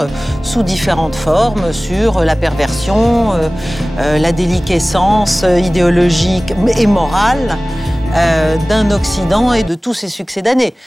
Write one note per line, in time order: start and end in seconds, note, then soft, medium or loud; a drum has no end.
0.00 2.07 D3 medium
0.00 0.08 C4 loud
0.00 0.11 A#4 medium
0.00 0.10 C5 medium
0.00 0.11 F5 loud
0.07 1.93 D1 loud
0.07 2.08 A3 medium
0.07 0.27 C4 medium
0.07 2.10 C4 medium
0.07 ride medium
0.07 shaker soft
0.13 2.11 F4 medium
0.28 0.45 F4 medium
0.28 kick medium
0.28 shaker soft
0.45 0.64 C4 loud
0.45 ride medium
0.45 shaker medium
0.66 0.76 A4 medium
0.66 shaker soft
0.82 1.02 C4 medium
0.82 snare loud
0.82 ride medium
0.82 shaker medium
1.03 1.18 C5 loud
1.03 shaker soft
1.20 1.39 C4 medium
1.20 ride medium
1.20 shaker medium
1.39 1.56 F4 medium
1.39 snare soft
1.39 shaker soft
1.57 1.76 C4 loud
1.57 snare loud
1.57 ride medium
1.57 reverse cymbal medium
1.57 shaker soft
1.77 1.87 A4 medium
1.77 shaker soft
1.93 2.65 A1 loud
1.93 2.13 C4 medium
1.93 shaker medium
2.13 2.29 C5 loud
2.13 shaker soft
2.30 2.49 C4 medium
2.30 shaker medium
2.50 3.00 D3 medium
2.50 3.01 A3 medium
2.50 3.02 C4 medium
2.50 2.67 F4 medium
2.50 ride medium
2.50 shaker soft
2.54 3.03 F4 medium
2.67 3.01 A1 medium
2.67 2.87 C4 medium
2.67 snare loud
2.67 ride medium
2.67 shaker medium
2.87 2.97 A4 medium
2.87 shaker soft
3.02 5.98 D1 loud
3.02 5.04 D3 medium
3.02 9.68 A3 medium
3.02 3.24 C4 medium
3.02 5.05 C4 medium
3.02 9.68 A5 medium
3.02 kick loud
3.02 ride medium
3.02 shaker soft
3.08 5.08 F3 loud
3.08 5.07 E5 medium
3.24 3.41 E4 medium
3.24 shaker soft
3.42 3.61 C4 medium
3.42 ride medium
3.42 shaker medium
3.62 3.78 F4 medium
3.62 snare soft
3.62 shaker soft
3.79 3.98 C4 loud
3.79 snare loud
3.79 ride medium
3.79 shaker medium
3.99 4.14 A4 loud
3.99 shaker soft
4.16 4.35 C4 medium
4.16 ride medium
4.16 shaker medium
4.35 4.52 E4 medium
4.35 shaker soft
4.52 4.71 C4 medium
4.52 kick loud
4.52 ride medium
4.52 shaker soft
4.72 4.89 F4 medium
4.72 shaker soft
4.90 5.09 C4 loud
4.90 snare soft
4.90 ride medium
4.90 shaker medium
5.07 5.95 D3 medium
5.07 5.97 C4 medium
5.07 5.25 A4 medium
5.07 shaker soft
5.11 5.98 E5 medium
5.11 snare soft
5.15 6.00 F3 medium
5.26 5.46 C4 medium
5.26 snare loud
5.26 ride medium
5.26 shaker soft
5.47 5.63 E4 medium
5.47 shaker soft
5.64 5.83 C4 medium
5.64 ride medium
5.64 shaker loud
5.84 6.00 F4 medium
5.84 shaker soft
5.98 7.83 D1 loud
5.98 8.00 D3 medium
5.98 6.20 C4 medium
5.98 8.01 C4 medium
5.98 ride medium
6.02 8.03 E5 medium
6.02 shaker soft
6.07 8.04 F3 loud
6.21 6.36 A4 medium
6.21 kick loud
6.21 shaker soft
6.38 6.57 C4 medium
6.38 ride medium
6.38 shaker medium
6.57 6.75 E4 medium
6.57 shaker soft
6.75 6.94 C4 medium
6.75 snare loud
6.75 ride medium
6.75 shaker medium
6.95 7.12 F4 medium
6.95 shaker soft
7.11 7.31 C4 medium
7.11 ride medium
7.11 shaker loud
7.32 7.48 A4 loud
7.32 snare soft
7.32 shaker soft
7.48 7.68 C4 medium
7.48 ride medium
7.48 shaker medium
7.68 7.85 E4 medium
7.68 shaker soft
7.85 8.94 A1 loud
7.85 8.05 C4 medium
7.85 kick loud
7.85 ride medium
7.85 shaker loud
8.02 8.91 D3 medium
8.02 8.93 C4 medium
8.02 8.22 F4 medium
8.02 shaker soft
8.08 8.96 F3 medium
8.08 8.94 E5 medium
8.23 8.42 C4 medium
8.23 snare loud
8.23 ride medium
8.23 shaker medium
8.43 8.59 A4 loud
8.43 shaker soft
8.59 8.79 C4 medium
8.59 ride medium
8.59 shaker loud
8.79 8.97 E4 medium
8.79 snare medium
8.79 shaker soft
8.97 9.68 D1 loud
8.97 9.16 C#4 medium
8.97 9.68 C#4 medium
8.97 kick loud
8.97 ride medium
8.97 shaker medium
9.03 9.68 G4 loud
9.17 9.34 A4 medium
9.17 shaker soft
9.33 9.53 C#4 loud
9.33 ride medium
9.33 shaker medium
9.53 9.68 A#4 medium
9.53 snare soft
9.53 shaker soft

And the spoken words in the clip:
euh, sous différentes formes, sur la perversion, la déliquescence idéologique et morale d'un Occident et de tous ses succès d'années.